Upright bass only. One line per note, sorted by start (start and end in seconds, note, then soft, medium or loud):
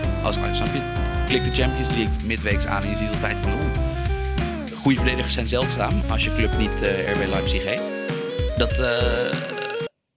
0.04 0.63 G1 loud
0.66 1.24 A#1 medium
1.27 1.86 C2 loud
1.90 2.48 D2 medium
2.51 3.10 F1 loud
3.13 3.42 G1 medium
3.44 3.73 A1 medium
3.76 4.34 C2 medium
4.36 4.95 D2 medium
4.98 5.57 C#2 loud
5.60 6.19 B1 medium
6.22 6.81 F#1 loud
6.84 7.43 C2 medium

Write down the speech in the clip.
Als, als snap je, klik de Champions League midweeks aan en je ziet altijd van, oeh, goede verdedigers zijn zeldzaam als je club niet eh, RB Leipzig heet. Dat, eh,